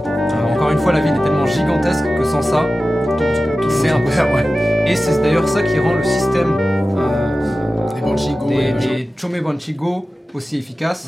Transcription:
<<
  \new Staff \with { instrumentName = "Clarinet" } { \time 2/4 \tempo 4 = 120 d'16 ees'8 ees'16 g'8 ees'8 | d'16 g'8 fis'16 ees'8 d'8 | fis'16 g'8 g'16 bes'8 a'8 | g'16 bes'8 a'16 g'8 fis'8 |
a'16 d''8 c''16 d''8. bes'16 | a'8 g'8 fis'4 | fis'16 g'8 g'16 bes'8 r16 g'16 | d'4. r8 |
r4 d'4 | }
  \new Staff \with { instrumentName = "Hammered dulcimer" } { \time 2/4 <g bes d'>8 r16 <g bes c'>16 r8 <g bes c'>16 r16 | <g bes d'>8 r16 <g bes c'>16 r8 <g bes c'>16 r16 | <g bes ees'>8 r16 <g bes fis'>16 r8 <g bes ees'>16 r16 | <g bes d'>8 r16 <g bes ees'>16 r8 <g bes ees'>16 r16 |
<fis a d'>8 r16 <fis a d'>16 r8 <fis a d'>16 r16 | <fis a d'>8 r16 <fis a d'>16 r8 <fis a d'>16 r16 | <g c' ees'>8 r16 <g c' d'>16 r8 <g c' ees'>16 r16 | <fis a d'>8 r16 <fis a c'>16 r8 <fis a c'>16 r16 |
<fis a d'>8 r16 <fis a d'>16 r8 <fis a d'>16 r16 | }
  \new Staff \with { instrumentName = "Tuba" } { \clef bass \time 2/4 g,,4 d,4 | g,,4 d,4 | ees,4 bes,,4 | ees,4 bes,,4 |
d,4 a,,4 | d,4 a,,4 | c,4 g,4 | d,4 a,,4 |
d,4 a,,4 | }
>>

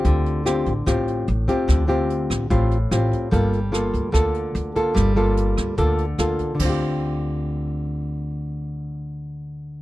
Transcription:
<<
  \new Staff \with { instrumentName = "Nylon-string guitar" } { \time 4/4 \key d \minor \tempo 4 = 147 << { <c' f' g'>4 <c' f' g'>8 r8 <c' f' g'>4 r8 <c' f' g'>8~ | <c' f' g'>8 <c' f' g'>4. <c' f' g'>8 r8 <c' f' g'>4 | <bes f' a'>8 r8 <bes f' a'>4 <bes f' a'>4. <bes f' a'>8~ | <bes f' a'>8 <bes f' a'>4. <bes f' a'>8 r8 <bes f' a'>4 |
<d c' f' g'>1~ | <d c' f' g'>1 | } \\ { d2 a,2 | d2 a,2 | g2 d2 | g2 d2 |
r1 | r1 | } >> }
  \new Staff \with { instrumentName = "Upright bass" } { \clef bass \time 4/4 \key d \minor d,4. a,,8 a,,4 a,,8 r8 | d,4. a,,8 a,,4 a,,8 r8 | g,,4. d,8 d,4 d,8 r8 | g,,4. d,8 d,4 d,8 r8 |
d,1~ | d,1 | }
  \new DrumStaff \with { instrumentName = "Drums" } \drummode { \time 4/4 <hh bd>8 hh8 <hh ss>8 <hh bd>8 <hh bd ss>8 hh8 hh8 <hh bd>8 | <hh bd ss>8 hh8 hh8 <hh bd ss>8 <hh bd>8 hh8 <hh ss>8 <hh bd>8 | <hh bd>8 hh8 <hh ss>8 <hh bd>8 <hh bd ss>8 hh8 hh8 <hh bd>8 | <hh bd ss>8 hh8 hh8 <hh bd ss>8 <hh bd>8 hh8 <hh ss>8 <hh bd>8 |
<cymc bd>4 r4 r4 r4 | r4 r4 r4 r4 | }
>>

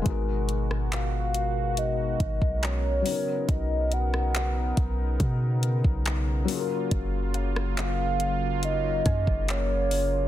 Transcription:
<<
  \new Staff \with { instrumentName = "Synth pluck" } { \time 4/4 \key fis \major \tempo 4 = 70 r2. ais''4 | r1 | r8 eis''4. r8 gis''4. | }
  \new Staff \with { instrumentName = "Soft synth lead" } { \time 4/4 \key fis \major r4 eis''4 dis''4 cis''4 | dis''8 fis''4. r2 | r4 eis''4 dis''4 cis''4 | }
  \new Staff \with { instrumentName = "Felt piano" } { \time 4/4 \key fis \major <gis b dis' fis' ais'>2.~ <gis b dis' fis' ais'>8 <fis b cis' dis' ais'>8~ | <fis b cis' dis' ais'>2.~ <fis b cis' dis' ais'>8 <fis ais cis' eis' gis' ais'>8~ | <fis ais cis' eis' gis' ais'>2.~ <fis ais cis' eis' gis' ais'>8 r8 | }
  \new Staff \with { instrumentName = "Analog synth pad" } { \time 4/4 \key fis \major << { <gis fis' ais'>2.~ <gis fis' ais'>8 <b dis'>8~ | <b dis'>2.~ <b dis'>8 <fis ais eis'>8~ | <fis ais eis'>1 | } \\ { b,2.~ b,8 cis8~ | cis1~ | cis1 | } >> }
  \new Staff \with { instrumentName = "808-style bass" } { \clef bass \time 4/4 \key fis \major gis,,2~ gis,,8 gis,,16 b,,8. r8 | b,,4. b,,8 b,8. b,,8. r8 | fis,,2~ fis,,8 fis,16 fis,,4~ fis,,16 | }
  \new DrumStaff \with { instrumentName = "Drums" } \drummode { \time 4/4 <hh bd>8 hh16 ss16 <hc hh>8 hh8 hh8 <hh bd>16 bd16 <hc hh>8 hho8 | <hh bd>8 hh16 ss16 <hc hh>8 <hh bd>8 <hh bd>8 hh16 bd16 <hc hh>8 hho8 | <hh bd>8 hh16 ss16 <hc hh>8 hh8 hh8 <hh bd>16 bd16 <hc hh>8 hho8 | }
>>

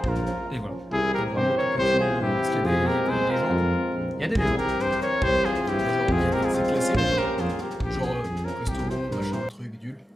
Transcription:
<<
  \new Staff \with { instrumentName = "Trumpet" } { \time 2/4 \tempo 4 = 139 bes'4 r4 | aes'8 bes'8 c''8 des''8 | c''8 aes'8 g'4 | aes'8 bes'8 c''8 bes'8~ |
bes'4. r8 | aes'8 bes'8 c''8 des''8 | c''8 aes'8 g'4 | aes'8 bes'16 aes'16 f'8 f'8 |
c''8 bes'8 aes'8 bes'8 | g'8 aes'4 bes'8 | g'8 c''8 bes'8 c''8 | }
  \new Staff \with { instrumentName = "Flugelhorn" } { \time 2/4 f'4 r4 | e'8 g'8 g'8 bes'8 | g'8 f'8 e'4 | f'8 g'8 aes'8 f'8~ |
f'4. r8 | e'8 g'8 g'8 bes'8 | g'8 f'8 e'4 | f'8 g'16 f'16 c'8 des'8 |
f'8 g'8 f'8 g'8 | r2 | r2 | }
  \new Staff \with { instrumentName = "Trombone" } { \time 2/4 r8 des'8 r8 des'8 | c'2~ | c'2 | c'2~ |
c'4. r8 | c'2~ | c'2 | c'2 |
des'4. r8 | r8 des'8 r8 des'8 | r8 c'8 r8 c'8 | }
  \new Staff \with { instrumentName = "Euphonium" } { \clef bass \time 2/4 r8 f8 r8 f8 | e2~ | e2 | aes2~ |
aes4. r8 | e2~ | e2 | aes2 |
bes4. r8 | r8 f8 r8 f8 | r8 e8 r8 e8 | }
  \new Staff \with { instrumentName = "Tuba" } { \clef bass \time 2/4 bes,,4 r4 | c,4 g,8 r8 | c,4 g,8 r8 | f,4 c,8 r8 |
f,4 bes,,8 c,8 | c,4 g,8 r8 | c,4 g,8 r8 | f,4 c,8 r8 |
bes,,4 f,8 r8 | bes,,4 f,4 | c,4 g,4 | }
  \new DrumStaff \with { instrumentName = "Drums" } \drummode { \time 2/4 bd16 sn16 sn8 r4 | r4 r4 | r4 r4 | r4 r4 |
r4 r4 | bd16 sn16 sn16 sn16 sn16 sn16 sn8 | bd16 sn16 sn16 sn16 sn16 sn16 sn8 | bd16 sn16 sn16 sn16 sn16 sn16 sn8 |
bd16 sn16 sn8 sn16 sn16 sn16 sn16 | bd16 sn16 sn8 sn16 sn16 sn8 | bd16 sn16 sn8 sn16 sn16 sn8 | }
>>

